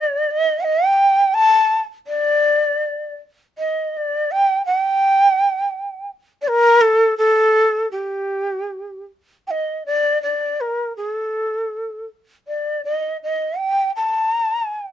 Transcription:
0, 0, Header, 1, 2, 480
1, 0, Start_track
1, 0, Tempo, 712589
1, 425, Time_signature, 2, 2, 24, 8
1, 1389, Tempo, 752823
1, 2829, Tempo, 728155
1, 5229, Tempo, 754717
1, 7629, Tempo, 724638
1, 9741, End_track
2, 0, Start_track
2, 0, Title_t, "Shakuhachi"
2, 0, Program_c, 0, 77
2, 0, Note_on_c, 0, 74, 106
2, 207, Note_on_c, 0, 75, 106
2, 218, Note_off_c, 0, 74, 0
2, 433, Note_off_c, 0, 75, 0
2, 433, Note_on_c, 0, 75, 102
2, 588, Note_off_c, 0, 75, 0
2, 588, Note_on_c, 0, 79, 102
2, 904, Note_on_c, 0, 81, 119
2, 914, Note_off_c, 0, 79, 0
2, 1214, Note_off_c, 0, 81, 0
2, 1396, Note_on_c, 0, 74, 84
2, 2085, Note_off_c, 0, 74, 0
2, 2359, Note_on_c, 0, 75, 71
2, 2606, Note_on_c, 0, 74, 85
2, 2615, Note_off_c, 0, 75, 0
2, 2825, Note_on_c, 0, 79, 98
2, 2834, Note_off_c, 0, 74, 0
2, 3047, Note_off_c, 0, 79, 0
2, 3051, Note_on_c, 0, 78, 99
2, 3123, Note_off_c, 0, 78, 0
2, 3123, Note_on_c, 0, 79, 99
2, 3987, Note_off_c, 0, 79, 0
2, 4211, Note_on_c, 0, 74, 80
2, 4253, Note_on_c, 0, 70, 107
2, 4263, Note_off_c, 0, 74, 0
2, 4471, Note_on_c, 0, 69, 101
2, 4481, Note_off_c, 0, 70, 0
2, 4709, Note_off_c, 0, 69, 0
2, 4713, Note_on_c, 0, 69, 100
2, 5188, Note_off_c, 0, 69, 0
2, 5199, Note_on_c, 0, 67, 70
2, 5913, Note_off_c, 0, 67, 0
2, 6190, Note_on_c, 0, 79, 68
2, 6213, Note_on_c, 0, 75, 74
2, 6219, Note_off_c, 0, 79, 0
2, 6421, Note_off_c, 0, 75, 0
2, 6435, Note_on_c, 0, 74, 83
2, 6660, Note_off_c, 0, 74, 0
2, 6672, Note_on_c, 0, 74, 72
2, 6911, Note_on_c, 0, 70, 71
2, 6921, Note_off_c, 0, 74, 0
2, 7137, Note_off_c, 0, 70, 0
2, 7141, Note_on_c, 0, 68, 59
2, 7230, Note_off_c, 0, 68, 0
2, 7230, Note_on_c, 0, 69, 59
2, 7839, Note_off_c, 0, 69, 0
2, 8120, Note_on_c, 0, 74, 59
2, 8343, Note_off_c, 0, 74, 0
2, 8365, Note_on_c, 0, 75, 77
2, 8582, Note_off_c, 0, 75, 0
2, 8622, Note_on_c, 0, 75, 78
2, 8851, Note_on_c, 0, 79, 82
2, 8861, Note_off_c, 0, 75, 0
2, 9074, Note_off_c, 0, 79, 0
2, 9104, Note_on_c, 0, 81, 75
2, 9741, Note_off_c, 0, 81, 0
2, 9741, End_track
0, 0, End_of_file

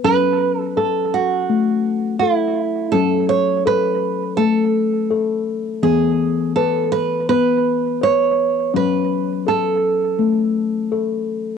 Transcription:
0, 0, Header, 1, 3, 480
1, 0, Start_track
1, 0, Key_signature, 3, "minor"
1, 0, Tempo, 724638
1, 22, Time_signature, 4, 2, 24, 8
1, 7664, End_track
2, 0, Start_track
2, 0, Title_t, "Nylon-string guitar"
2, 0, Program_c, 0, 24
2, 30, Note_on_c, 0, 71, 70
2, 394, Note_off_c, 0, 71, 0
2, 394, Note_on_c, 0, 69, 70
2, 508, Note_off_c, 0, 69, 0
2, 511, Note_on_c, 0, 69, 63
2, 754, Note_off_c, 0, 69, 0
2, 755, Note_on_c, 0, 66, 69
2, 1450, Note_off_c, 0, 66, 0
2, 1453, Note_on_c, 0, 64, 68
2, 1932, Note_on_c, 0, 69, 76
2, 1952, Note_off_c, 0, 64, 0
2, 2176, Note_off_c, 0, 69, 0
2, 2179, Note_on_c, 0, 73, 74
2, 2427, Note_off_c, 0, 73, 0
2, 2429, Note_on_c, 0, 71, 75
2, 2880, Note_off_c, 0, 71, 0
2, 2894, Note_on_c, 0, 69, 74
2, 3592, Note_off_c, 0, 69, 0
2, 3862, Note_on_c, 0, 68, 69
2, 4341, Note_off_c, 0, 68, 0
2, 4344, Note_on_c, 0, 69, 68
2, 4582, Note_off_c, 0, 69, 0
2, 4584, Note_on_c, 0, 71, 77
2, 4822, Note_off_c, 0, 71, 0
2, 4830, Note_on_c, 0, 71, 84
2, 5319, Note_off_c, 0, 71, 0
2, 5322, Note_on_c, 0, 73, 83
2, 5802, Note_off_c, 0, 73, 0
2, 5805, Note_on_c, 0, 71, 77
2, 6277, Note_off_c, 0, 71, 0
2, 6280, Note_on_c, 0, 69, 66
2, 7443, Note_off_c, 0, 69, 0
2, 7664, End_track
3, 0, Start_track
3, 0, Title_t, "Steel tongue drum"
3, 0, Program_c, 1, 114
3, 28, Note_on_c, 1, 54, 55
3, 29, Note_on_c, 1, 61, 63
3, 505, Note_off_c, 1, 61, 0
3, 509, Note_on_c, 1, 69, 64
3, 986, Note_off_c, 1, 69, 0
3, 990, Note_on_c, 1, 57, 60
3, 1466, Note_off_c, 1, 57, 0
3, 1471, Note_on_c, 1, 69, 61
3, 1919, Note_off_c, 1, 54, 0
3, 1943, Note_on_c, 1, 61, 70
3, 1946, Note_on_c, 1, 54, 67
3, 1947, Note_off_c, 1, 69, 0
3, 2421, Note_on_c, 1, 69, 65
3, 2423, Note_off_c, 1, 61, 0
3, 2902, Note_off_c, 1, 69, 0
3, 2902, Note_on_c, 1, 57, 65
3, 3382, Note_on_c, 1, 69, 66
3, 3383, Note_off_c, 1, 57, 0
3, 3839, Note_off_c, 1, 54, 0
3, 3859, Note_on_c, 1, 52, 67
3, 3861, Note_on_c, 1, 59, 69
3, 3863, Note_off_c, 1, 69, 0
3, 4343, Note_off_c, 1, 59, 0
3, 4351, Note_on_c, 1, 71, 67
3, 4828, Note_off_c, 1, 71, 0
3, 4833, Note_on_c, 1, 59, 65
3, 5308, Note_off_c, 1, 59, 0
3, 5309, Note_on_c, 1, 71, 62
3, 5755, Note_off_c, 1, 52, 0
3, 5786, Note_off_c, 1, 71, 0
3, 5789, Note_on_c, 1, 61, 69
3, 5790, Note_on_c, 1, 54, 61
3, 6266, Note_off_c, 1, 61, 0
3, 6270, Note_on_c, 1, 69, 61
3, 6746, Note_off_c, 1, 69, 0
3, 6749, Note_on_c, 1, 57, 63
3, 7225, Note_off_c, 1, 57, 0
3, 7232, Note_on_c, 1, 69, 59
3, 7664, Note_off_c, 1, 54, 0
3, 7664, Note_off_c, 1, 69, 0
3, 7664, End_track
0, 0, End_of_file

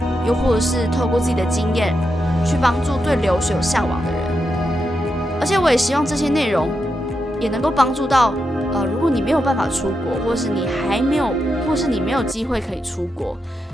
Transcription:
0, 0, Header, 1, 5, 480
1, 0, Start_track
1, 0, Tempo, 500000
1, 11823, End_track
2, 0, Start_track
2, 0, Title_t, "Glass harmonica"
2, 0, Program_c, 0, 92
2, 0, Note_on_c, 0, 78, 54
2, 5481, Note_off_c, 0, 78, 0
2, 11823, End_track
3, 0, Start_track
3, 0, Title_t, "Ambient pad"
3, 0, Program_c, 1, 92
3, 0, Note_on_c, 1, 52, 76
3, 0, Note_on_c, 1, 59, 81
3, 0, Note_on_c, 1, 66, 74
3, 0, Note_on_c, 1, 68, 83
3, 0, Note_on_c, 1, 70, 66
3, 0, Note_on_c, 1, 75, 74
3, 1029, Note_off_c, 1, 66, 0
3, 1048, Note_off_c, 1, 70, 0
3, 5454, Note_on_c, 1, 60, 65
3, 5460, Note_off_c, 1, 59, 0
3, 5463, Note_off_c, 1, 52, 0
3, 6005, Note_on_c, 1, 63, 81
3, 6892, Note_on_c, 1, 65, 71
3, 11823, Note_off_c, 1, 60, 0
3, 11823, Note_off_c, 1, 63, 0
3, 11823, Note_off_c, 1, 65, 0
3, 11823, Note_off_c, 1, 68, 0
3, 11823, Note_off_c, 1, 75, 0
3, 11823, End_track
4, 0, Start_track
4, 0, Title_t, "Synth drone"
4, 0, Program_c, 2, 95
4, 0, Note_on_c, 2, 56, 60
4, 0, Note_on_c, 2, 63, 59
4, 5450, Note_off_c, 2, 56, 0
4, 5456, Note_off_c, 2, 63, 0
4, 5461, Note_on_c, 2, 56, 66
4, 5468, Note_on_c, 2, 63, 66
4, 11823, Note_off_c, 2, 56, 0
4, 11823, Note_off_c, 2, 63, 0
4, 11823, End_track
5, 0, Start_track
5, 0, Title_t, "Analog synth bass"
5, 0, Program_c, 3, 38
5, 0, Note_on_c, 3, 40, 85
5, 5415, Note_off_c, 3, 40, 0
5, 11823, End_track
0, 0, End_of_file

